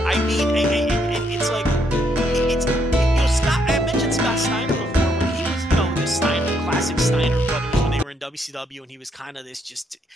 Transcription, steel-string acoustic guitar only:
0, 0, Header, 1, 3, 480
1, 0, Start_track
1, 0, Key_signature, 0, "minor"
1, 0, Tempo, 506757
1, 134, Time_signature, 4, 2, 24, 8
1, 7603, End_track
2, 0, Start_track
2, 0, Title_t, "Steel-string acoustic guitar"
2, 0, Program_c, 0, 25
2, 0, Note_on_c, 0, 55, 56
2, 0, Note_on_c, 0, 60, 55
2, 0, Note_on_c, 0, 67, 67
2, 120, Note_off_c, 0, 67, 0
2, 127, Note_off_c, 0, 60, 0
2, 129, Note_off_c, 0, 55, 0
2, 132, Note_on_c, 0, 50, 66
2, 137, Note_on_c, 0, 57, 69
2, 139, Note_on_c, 0, 62, 72
2, 142, Note_on_c, 0, 65, 68
2, 839, Note_off_c, 0, 65, 0
2, 843, Note_off_c, 0, 50, 0
2, 846, Note_off_c, 0, 57, 0
2, 847, Note_off_c, 0, 62, 0
2, 851, Note_on_c, 0, 65, 62
2, 857, Note_on_c, 0, 62, 59
2, 867, Note_on_c, 0, 57, 55
2, 1067, Note_off_c, 0, 57, 0
2, 1075, Note_off_c, 0, 62, 0
2, 1077, Note_off_c, 0, 65, 0
2, 1807, Note_on_c, 0, 65, 65
2, 1821, Note_on_c, 0, 62, 59
2, 1824, Note_on_c, 0, 57, 56
2, 2040, Note_off_c, 0, 65, 0
2, 2047, Note_off_c, 0, 62, 0
2, 2047, Note_on_c, 0, 52, 72
2, 2048, Note_on_c, 0, 47, 72
2, 2049, Note_off_c, 0, 57, 0
2, 2057, Note_on_c, 0, 56, 77
2, 2060, Note_on_c, 0, 59, 79
2, 2062, Note_on_c, 0, 64, 69
2, 2760, Note_off_c, 0, 47, 0
2, 2760, Note_off_c, 0, 52, 0
2, 2765, Note_off_c, 0, 56, 0
2, 2765, Note_off_c, 0, 64, 0
2, 2767, Note_off_c, 0, 59, 0
2, 2777, Note_on_c, 0, 64, 59
2, 2779, Note_on_c, 0, 59, 62
2, 2783, Note_on_c, 0, 56, 55
2, 2786, Note_on_c, 0, 52, 54
2, 3005, Note_off_c, 0, 64, 0
2, 3006, Note_off_c, 0, 59, 0
2, 3008, Note_off_c, 0, 56, 0
2, 3010, Note_off_c, 0, 52, 0
2, 3728, Note_on_c, 0, 64, 67
2, 3735, Note_on_c, 0, 59, 59
2, 3740, Note_on_c, 0, 56, 60
2, 3743, Note_on_c, 0, 52, 61
2, 3957, Note_off_c, 0, 52, 0
2, 3960, Note_off_c, 0, 64, 0
2, 3964, Note_off_c, 0, 59, 0
2, 3966, Note_off_c, 0, 56, 0
2, 3968, Note_on_c, 0, 52, 64
2, 3981, Note_on_c, 0, 55, 66
2, 3981, Note_on_c, 0, 60, 78
2, 3990, Note_on_c, 0, 64, 80
2, 4686, Note_off_c, 0, 55, 0
2, 4686, Note_off_c, 0, 60, 0
2, 4686, Note_off_c, 0, 64, 0
2, 4689, Note_on_c, 0, 64, 64
2, 4697, Note_on_c, 0, 60, 62
2, 4707, Note_on_c, 0, 55, 50
2, 4921, Note_off_c, 0, 64, 0
2, 4923, Note_off_c, 0, 55, 0
2, 4924, Note_off_c, 0, 60, 0
2, 4929, Note_off_c, 0, 52, 0
2, 5647, Note_on_c, 0, 64, 70
2, 5656, Note_on_c, 0, 60, 69
2, 5663, Note_on_c, 0, 55, 58
2, 5879, Note_off_c, 0, 64, 0
2, 5884, Note_off_c, 0, 60, 0
2, 5885, Note_on_c, 0, 47, 67
2, 5887, Note_off_c, 0, 55, 0
2, 5889, Note_on_c, 0, 50, 79
2, 5894, Note_on_c, 0, 56, 84
2, 5897, Note_on_c, 0, 59, 68
2, 5899, Note_on_c, 0, 64, 86
2, 6598, Note_off_c, 0, 47, 0
2, 6600, Note_off_c, 0, 50, 0
2, 6602, Note_off_c, 0, 59, 0
2, 6603, Note_off_c, 0, 56, 0
2, 6604, Note_off_c, 0, 64, 0
2, 6608, Note_on_c, 0, 64, 71
2, 6613, Note_on_c, 0, 59, 73
2, 6621, Note_on_c, 0, 56, 59
2, 6622, Note_on_c, 0, 50, 54
2, 6840, Note_off_c, 0, 64, 0
2, 6842, Note_off_c, 0, 59, 0
2, 6843, Note_off_c, 0, 50, 0
2, 6844, Note_off_c, 0, 56, 0
2, 7570, Note_on_c, 0, 64, 76
2, 7603, Note_off_c, 0, 64, 0
2, 7603, End_track
3, 0, Start_track
3, 0, Title_t, "Muted steel-string acoustic guitar strokes"
3, 1077, Note_on_c, 9, 29, 53
3, 1172, Note_off_c, 9, 29, 0
3, 3017, Note_on_c, 9, 29, 58
3, 3112, Note_off_c, 9, 29, 0
3, 4933, Note_on_c, 9, 29, 64
3, 5028, Note_off_c, 9, 29, 0
3, 6852, Note_on_c, 9, 29, 66
3, 6947, Note_off_c, 9, 29, 0
3, 7603, End_track
0, 0, End_of_file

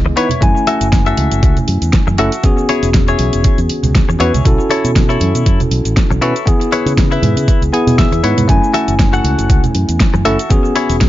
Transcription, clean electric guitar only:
0, 0, Header, 1, 3, 480
1, 0, Start_track
1, 0, Key_signature, 3, "minor"
1, 0, Tempo, 504202
1, 401, Time_signature, 4, 2, 24, 8
1, 10557, End_track
2, 0, Start_track
2, 0, Title_t, "Clean electric guitar"
2, 0, Program_c, 0, 27
2, 158, Note_on_c, 0, 64, 102
2, 163, Note_on_c, 0, 71, 81
2, 163, Note_on_c, 0, 73, 115
2, 400, Note_off_c, 0, 64, 0
2, 401, Note_off_c, 0, 71, 0
2, 402, Note_off_c, 0, 73, 0
2, 641, Note_on_c, 0, 76, 117
2, 643, Note_on_c, 0, 69, 86
2, 647, Note_on_c, 0, 66, 101
2, 828, Note_off_c, 0, 66, 0
2, 828, Note_off_c, 0, 69, 0
2, 829, Note_off_c, 0, 76, 0
2, 1014, Note_on_c, 0, 76, 90
2, 1015, Note_on_c, 0, 69, 72
2, 1018, Note_on_c, 0, 66, 72
2, 1493, Note_off_c, 0, 66, 0
2, 1494, Note_off_c, 0, 69, 0
2, 1495, Note_off_c, 0, 76, 0
2, 2080, Note_on_c, 0, 66, 109
2, 2086, Note_on_c, 0, 69, 96
2, 2086, Note_on_c, 0, 76, 119
2, 2321, Note_off_c, 0, 66, 0
2, 2322, Note_off_c, 0, 69, 0
2, 2324, Note_off_c, 0, 76, 0
2, 2562, Note_on_c, 0, 73, 110
2, 2564, Note_on_c, 0, 68, 95
2, 2566, Note_on_c, 0, 64, 88
2, 2748, Note_off_c, 0, 64, 0
2, 2748, Note_off_c, 0, 68, 0
2, 2749, Note_off_c, 0, 73, 0
2, 2936, Note_on_c, 0, 73, 93
2, 2938, Note_on_c, 0, 68, 70
2, 2941, Note_on_c, 0, 64, 69
2, 3415, Note_off_c, 0, 64, 0
2, 3415, Note_off_c, 0, 68, 0
2, 3416, Note_off_c, 0, 73, 0
2, 3997, Note_on_c, 0, 64, 101
2, 4004, Note_on_c, 0, 68, 85
2, 4004, Note_on_c, 0, 73, 119
2, 4240, Note_off_c, 0, 64, 0
2, 4241, Note_off_c, 0, 68, 0
2, 4243, Note_off_c, 0, 73, 0
2, 4479, Note_on_c, 0, 69, 93
2, 4480, Note_on_c, 0, 64, 95
2, 4482, Note_on_c, 0, 73, 120
2, 4666, Note_off_c, 0, 64, 0
2, 4667, Note_off_c, 0, 69, 0
2, 4668, Note_off_c, 0, 73, 0
2, 4846, Note_on_c, 0, 64, 82
2, 4854, Note_on_c, 0, 73, 74
2, 4857, Note_on_c, 0, 69, 69
2, 5332, Note_off_c, 0, 64, 0
2, 5333, Note_off_c, 0, 69, 0
2, 5333, Note_off_c, 0, 73, 0
2, 5919, Note_on_c, 0, 64, 116
2, 5924, Note_on_c, 0, 73, 113
2, 5927, Note_on_c, 0, 69, 91
2, 6161, Note_off_c, 0, 64, 0
2, 6162, Note_off_c, 0, 69, 0
2, 6162, Note_off_c, 0, 73, 0
2, 6400, Note_on_c, 0, 64, 87
2, 6402, Note_on_c, 0, 71, 101
2, 6403, Note_on_c, 0, 73, 120
2, 6586, Note_off_c, 0, 64, 0
2, 6588, Note_off_c, 0, 71, 0
2, 6589, Note_off_c, 0, 73, 0
2, 6772, Note_on_c, 0, 64, 84
2, 6779, Note_on_c, 0, 76, 85
2, 6781, Note_on_c, 0, 71, 61
2, 7254, Note_off_c, 0, 64, 0
2, 7255, Note_off_c, 0, 71, 0
2, 7256, Note_off_c, 0, 76, 0
2, 7363, Note_on_c, 0, 80, 74
2, 7585, Note_off_c, 0, 80, 0
2, 7599, Note_on_c, 0, 76, 75
2, 7840, Note_on_c, 0, 73, 106
2, 7843, Note_on_c, 0, 71, 96
2, 7845, Note_on_c, 0, 64, 90
2, 8047, Note_off_c, 0, 76, 0
2, 8080, Note_off_c, 0, 64, 0
2, 8082, Note_off_c, 0, 71, 0
2, 8082, Note_off_c, 0, 73, 0
2, 8316, Note_on_c, 0, 66, 103
2, 8322, Note_on_c, 0, 69, 82
2, 8322, Note_on_c, 0, 76, 114
2, 8506, Note_off_c, 0, 66, 0
2, 8507, Note_off_c, 0, 69, 0
2, 8508, Note_off_c, 0, 76, 0
2, 8691, Note_on_c, 0, 66, 76
2, 8697, Note_on_c, 0, 69, 70
2, 8697, Note_on_c, 0, 78, 94
2, 9173, Note_off_c, 0, 66, 0
2, 9174, Note_off_c, 0, 69, 0
2, 9176, Note_off_c, 0, 78, 0
2, 9760, Note_on_c, 0, 76, 117
2, 9761, Note_on_c, 0, 69, 90
2, 9764, Note_on_c, 0, 66, 98
2, 10000, Note_off_c, 0, 66, 0
2, 10001, Note_off_c, 0, 69, 0
2, 10001, Note_off_c, 0, 76, 0
2, 10239, Note_on_c, 0, 64, 120
2, 10246, Note_on_c, 0, 68, 91
2, 10246, Note_on_c, 0, 73, 120
2, 10427, Note_off_c, 0, 64, 0
2, 10428, Note_off_c, 0, 68, 0
2, 10429, Note_off_c, 0, 73, 0
2, 10557, End_track
3, 0, Start_track
3, 0, Title_t, "Muted clean electric guitar strokes"
3, 54, Note_on_c, 9, 29, 83
3, 149, Note_off_c, 9, 29, 0
3, 1972, Note_on_c, 9, 29, 86
3, 2068, Note_off_c, 9, 29, 0
3, 3891, Note_on_c, 9, 29, 85
3, 3986, Note_off_c, 9, 29, 0
3, 5812, Note_on_c, 9, 29, 82
3, 5907, Note_off_c, 9, 29, 0
3, 7733, Note_on_c, 9, 29, 85
3, 7828, Note_off_c, 9, 29, 0
3, 9650, Note_on_c, 9, 29, 83
3, 9745, Note_off_c, 9, 29, 0
3, 10557, End_track
0, 0, End_of_file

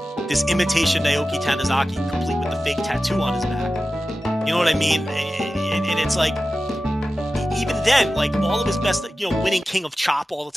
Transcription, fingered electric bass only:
0, 0, Header, 1, 2, 480
1, 0, Start_track
1, 0, Key_signature, 2, "major"
1, 0, Tempo, 326087
1, 1699, Time_signature, 4, 2, 24, 8
1, 14180, End_track
2, 0, Start_track
2, 0, Title_t, "Fingered electric bass"
2, 0, Program_c, 0, 33
2, 495, Note_on_c, 0, 38, 87
2, 1166, Note_off_c, 0, 38, 0
2, 1219, Note_on_c, 0, 42, 85
2, 2335, Note_off_c, 0, 42, 0
2, 2406, Note_on_c, 0, 42, 96
2, 2858, Note_off_c, 0, 42, 0
2, 2897, Note_on_c, 0, 42, 72
2, 3120, Note_off_c, 0, 42, 0
2, 3136, Note_on_c, 0, 40, 97
2, 4253, Note_off_c, 0, 40, 0
2, 4321, Note_on_c, 0, 35, 106
2, 4998, Note_off_c, 0, 35, 0
2, 5048, Note_on_c, 0, 33, 98
2, 6169, Note_off_c, 0, 33, 0
2, 6256, Note_on_c, 0, 45, 90
2, 6925, Note_off_c, 0, 45, 0
2, 6975, Note_on_c, 0, 43, 97
2, 8092, Note_off_c, 0, 43, 0
2, 8169, Note_on_c, 0, 43, 90
2, 8841, Note_off_c, 0, 43, 0
2, 8894, Note_on_c, 0, 38, 92
2, 10012, Note_off_c, 0, 38, 0
2, 10080, Note_on_c, 0, 38, 94
2, 10756, Note_off_c, 0, 38, 0
2, 10800, Note_on_c, 0, 31, 88
2, 11925, Note_off_c, 0, 31, 0
2, 12013, Note_on_c, 0, 38, 99
2, 12684, Note_off_c, 0, 38, 0
2, 12734, Note_on_c, 0, 33, 93
2, 13181, Note_off_c, 0, 33, 0
2, 13702, Note_on_c, 0, 33, 100
2, 13878, Note_off_c, 0, 33, 0
2, 14180, End_track
0, 0, End_of_file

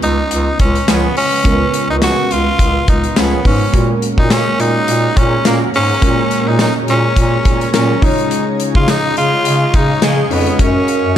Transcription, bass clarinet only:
0, 0, Header, 1, 2, 480
1, 0, Start_track
1, 0, Key_signature, 6, "major"
1, 0, Tempo, 571429
1, 1219, Time_signature, 4, 2, 24, 8
1, 9387, End_track
2, 0, Start_track
2, 0, Title_t, "Bass clarinet"
2, 0, Program_c, 0, 71
2, 17, Note_on_c, 0, 37, 109
2, 191, Note_off_c, 0, 37, 0
2, 257, Note_on_c, 0, 37, 111
2, 430, Note_off_c, 0, 37, 0
2, 501, Note_on_c, 0, 37, 108
2, 673, Note_off_c, 0, 37, 0
2, 736, Note_on_c, 0, 37, 107
2, 910, Note_off_c, 0, 37, 0
2, 1217, Note_on_c, 0, 37, 102
2, 1391, Note_off_c, 0, 37, 0
2, 1588, Note_on_c, 0, 37, 103
2, 1762, Note_off_c, 0, 37, 0
2, 1937, Note_on_c, 0, 37, 101
2, 2110, Note_off_c, 0, 37, 0
2, 2177, Note_on_c, 0, 37, 109
2, 2351, Note_off_c, 0, 37, 0
2, 2420, Note_on_c, 0, 37, 99
2, 2592, Note_off_c, 0, 37, 0
2, 2656, Note_on_c, 0, 37, 103
2, 2830, Note_off_c, 0, 37, 0
2, 2898, Note_on_c, 0, 44, 108
2, 3071, Note_off_c, 0, 44, 0
2, 3138, Note_on_c, 0, 46, 105
2, 3311, Note_off_c, 0, 46, 0
2, 3509, Note_on_c, 0, 46, 101
2, 3682, Note_off_c, 0, 46, 0
2, 3857, Note_on_c, 0, 46, 101
2, 4030, Note_off_c, 0, 46, 0
2, 4098, Note_on_c, 0, 46, 98
2, 4271, Note_off_c, 0, 46, 0
2, 4341, Note_on_c, 0, 46, 112
2, 4513, Note_off_c, 0, 46, 0
2, 4578, Note_on_c, 0, 46, 106
2, 4751, Note_off_c, 0, 46, 0
2, 4818, Note_on_c, 0, 44, 89
2, 4991, Note_off_c, 0, 44, 0
2, 5059, Note_on_c, 0, 46, 100
2, 5232, Note_off_c, 0, 46, 0
2, 5431, Note_on_c, 0, 46, 104
2, 5604, Note_off_c, 0, 46, 0
2, 5779, Note_on_c, 0, 46, 104
2, 5952, Note_off_c, 0, 46, 0
2, 6019, Note_on_c, 0, 46, 113
2, 6191, Note_off_c, 0, 46, 0
2, 6262, Note_on_c, 0, 46, 98
2, 6434, Note_off_c, 0, 46, 0
2, 6499, Note_on_c, 0, 46, 113
2, 6672, Note_off_c, 0, 46, 0
2, 7350, Note_on_c, 0, 49, 105
2, 7523, Note_off_c, 0, 49, 0
2, 7699, Note_on_c, 0, 49, 104
2, 7871, Note_off_c, 0, 49, 0
2, 7939, Note_on_c, 0, 49, 110
2, 8112, Note_off_c, 0, 49, 0
2, 8181, Note_on_c, 0, 49, 109
2, 8353, Note_off_c, 0, 49, 0
2, 8418, Note_on_c, 0, 49, 104
2, 8591, Note_off_c, 0, 49, 0
2, 8657, Note_on_c, 0, 41, 99
2, 8830, Note_off_c, 0, 41, 0
2, 8897, Note_on_c, 0, 42, 105
2, 9071, Note_off_c, 0, 42, 0
2, 9269, Note_on_c, 0, 42, 102
2, 9387, Note_off_c, 0, 42, 0
2, 9387, End_track
0, 0, End_of_file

